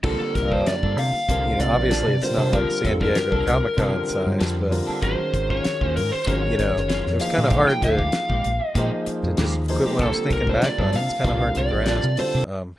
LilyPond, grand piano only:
\new Staff \with { instrumentName = "Grand piano" } { \time 4/4 \key bes \major \tempo 4 = 96 <d g bes c' f'>2 <d g c' f' bes'>4. <d g c' f' bes'>8 | <d g c' f' bes'>2 <d g c' f' bes'>4. <d g c' f' bes'>8 | <ees aes des' ges' bes'>2 <ees aes des' ges' bes'>4. <f bes ees' aes' c''>8~ | <f bes ees' aes' c''>4. r8 <f bes ees' aes' c''>4. <f bes ees' aes' c''>8 |
<d g bes c' f'>2 <d g c' f' bes'>4. <d g c' f' a'>8 | }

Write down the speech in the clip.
Um, you know, obviously, it's not like San Diego Comic Con size, but you know, it was kind of hard to to just quit when I was thinking back on it. It's kind of hard to grasp um,